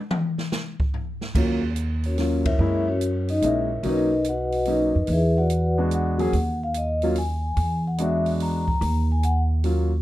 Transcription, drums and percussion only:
0.11 mid tom loud
0.38 snare medium
0.52 snare medium
0.52 hi-hat pedal medium
0.80 kick medium
0.94 floor tom medium
1.21 snare soft
1.35 kick medium
1.35 crash medium
1.76 closed hi-hat soft
2.04 open hi-hat soft
2.18 snare soft
2.18 open hi-hat soft
2.45 kick medium
2.45 ride medium
3.01 closed hi-hat soft
3.28 open hi-hat soft
3.42 closed hi-hat soft
3.83 kick soft
3.83 open hi-hat soft
4.25 closed hi-hat soft
4.52 open hi-hat soft
4.65 open hi-hat soft
5.07 kick soft
5.07 open hi-hat soft
5.50 closed hi-hat soft
5.91 closed hi-hat soft
6.19 open hi-hat soft
6.33 kick soft
6.33 open hi-hat soft
6.74 closed hi-hat soft
7.02 open hi-hat soft
7.16 open hi-hat soft
7.57 kick soft
7.57 open hi-hat soft
7.98 closed hi-hat medium
8.26 open hi-hat soft
8.40 open hi-hat soft
8.68 kick medium
8.81 kick soft
8.81 open hi-hat soft
9.23 closed hi-hat soft
9.64 open hi-hat soft

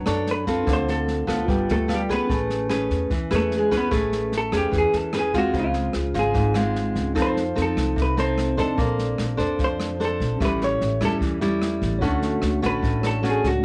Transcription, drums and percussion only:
0.06 cross-stick medium
0.06 snare soft
0.26 snare soft
0.47 kick soft
0.47 snare soft
0.67 kick medium
0.67 cross-stick medium
0.67 snare soft
0.88 snare soft
1.08 snare soft
1.28 kick soft
1.28 cross-stick medium
1.28 snare soft
1.48 kick medium
1.48 snare soft
1.69 snare soft
1.89 cross-stick medium
1.89 snare soft
2.09 kick soft
2.09 snare soft
2.29 kick medium
2.29 snare soft
2.50 snare soft
2.70 cross-stick medium
2.70 snare soft
2.90 kick soft
2.90 snare soft
3.10 kick medium
3.10 snare soft
3.31 cross-stick medium
3.31 snare soft
3.51 snare soft
3.71 kick soft
3.71 snare soft
3.92 kick medium
3.92 cross-stick medium
3.92 snare soft
4.12 snare soft
4.32 snare soft
4.52 kick soft
4.52 cross-stick medium
4.52 snare soft
4.73 kick medium
4.73 snare soft
4.93 snare soft
5.13 cross-stick medium
5.13 snare soft
5.33 kick soft
5.33 snare soft
5.53 kick medium
5.53 snare soft
5.73 snare soft
5.93 cross-stick medium
5.93 snare soft
6.14 kick soft
6.14 snare soft
6.34 kick medium
6.34 snare soft
6.54 cross-stick medium
6.54 snare soft
6.75 snare soft
6.95 kick soft
6.95 snare soft
7.16 kick medium
7.16 cross-stick medium
7.16 snare soft
7.36 snare soft
7.57 snare soft
7.77 kick soft
7.77 cross-stick medium
7.77 snare soft
7.97 kick medium
7.97 snare soft
8.17 snare soft
8.38 cross-stick medium
8.38 snare soft
8.58 kick soft
8.58 snare soft
8.78 kick medium
8.78 snare soft
8.99 snare soft
9.18 cross-stick medium
9.18 snare soft
9.39 kick soft
9.39 snare soft
9.59 kick medium
9.59 snare soft
9.80 cross-stick medium
9.80 snare soft
10.00 snare soft
10.20 kick soft
10.20 snare soft
10.40 kick medium
10.40 cross-stick medium
10.40 snare soft
10.61 snare soft
10.81 snare soft
11.01 kick soft
11.01 cross-stick medium
11.01 snare soft
11.21 kick medium
11.21 snare soft
11.41 snare soft
11.61 cross-stick medium
11.61 snare soft
11.81 kick soft
11.81 snare soft
12.02 kick medium
12.02 snare soft
12.22 snare soft
12.42 cross-stick medium
12.42 snare soft
12.62 kick soft
12.62 snare soft
12.83 kick medium
12.83 snare soft
13.03 cross-stick medium
13.03 snare soft
13.24 snare soft
13.44 kick soft
13.44 snare soft

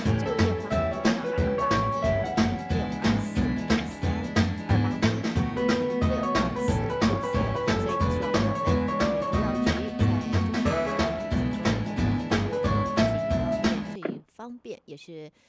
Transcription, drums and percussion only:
0.05 kick loud
0.05 closed hi-hat medium
0.27 closed hi-hat medium
0.38 snare loud
0.38 closed hi-hat medium
0.60 closed hi-hat medium
0.72 kick loud
0.72 closed hi-hat medium
0.93 closed hi-hat medium
1.05 snare loud
1.05 closed hi-hat medium
1.26 closed hi-hat medium
1.38 kick loud
1.38 closed hi-hat medium
1.59 closed hi-hat medium
1.71 snare loud
1.71 closed hi-hat medium
1.92 closed hi-hat medium
2.04 kick loud
2.04 closed hi-hat medium
2.25 closed hi-hat medium
2.37 snare loud
2.37 closed hi-hat loud
2.58 closed hi-hat medium
2.70 kick loud
2.70 closed hi-hat medium
2.92 closed hi-hat medium
3.04 snare loud
3.04 closed hi-hat medium
3.25 closed hi-hat medium
3.37 kick loud
3.37 closed hi-hat medium
3.58 closed hi-hat medium
3.70 snare loud
3.70 closed hi-hat medium
3.91 closed hi-hat medium
4.03 kick loud
4.03 closed hi-hat medium
4.24 closed hi-hat medium
4.36 snare loud
4.36 closed hi-hat medium
4.57 closed hi-hat medium
4.69 kick loud
4.69 closed hi-hat medium
4.90 closed hi-hat medium
5.02 snare loud
5.02 closed hi-hat loud
5.24 snare medium
5.35 kick loud
5.35 closed hi-hat medium
5.57 closed hi-hat medium
5.68 snare loud
5.68 closed hi-hat medium
5.90 closed hi-hat medium
6.02 kick loud
6.02 closed hi-hat medium
6.23 closed hi-hat medium
6.35 snare loud
6.35 closed hi-hat medium
6.56 closed hi-hat medium
6.68 kick loud
6.68 closed hi-hat medium
6.89 closed hi-hat medium
7.01 snare loud
7.01 closed hi-hat medium
7.22 closed hi-hat medium
7.34 kick loud
7.34 closed hi-hat medium
7.55 closed hi-hat medium
7.67 snare loud
7.67 closed hi-hat medium
7.88 closed hi-hat medium
8.00 kick loud
8.00 closed hi-hat medium
8.22 closed hi-hat medium
8.34 snare loud
8.34 closed hi-hat medium
8.55 closed hi-hat medium
8.67 kick loud
8.67 closed hi-hat medium
8.88 closed hi-hat medium
9.00 snare loud
9.00 closed hi-hat medium
9.21 closed hi-hat medium
9.33 kick loud
9.33 closed hi-hat medium
9.54 closed hi-hat medium
9.66 snare loud
9.66 closed hi-hat medium
9.87 closed hi-hat medium
9.99 kick loud
9.99 closed hi-hat medium
10.21 closed hi-hat medium
10.33 snare medium
10.54 snare loud
10.65 kick loud
10.65 crash loud
10.87 closed hi-hat medium
10.99 snare loud
10.99 closed hi-hat medium
11.20 closed hi-hat medium
11.32 kick loud
11.32 closed hi-hat medium
11.53 closed hi-hat medium
11.65 snare loud
11.65 closed hi-hat medium
11.86 closed hi-hat medium
11.98 kick loud
11.98 closed hi-hat medium
12.19 closed hi-hat medium
12.31 snare loud
12.31 closed hi-hat medium
12.52 closed hi-hat medium
12.64 kick loud
12.64 closed hi-hat medium
12.85 closed hi-hat medium
12.97 snare loud
12.97 closed hi-hat medium
13.18 closed hi-hat medium
13.30 kick loud
13.30 closed hi-hat medium
13.52 closed hi-hat medium
13.64 snare loud
13.64 closed hi-hat medium
13.85 closed hi-hat medium

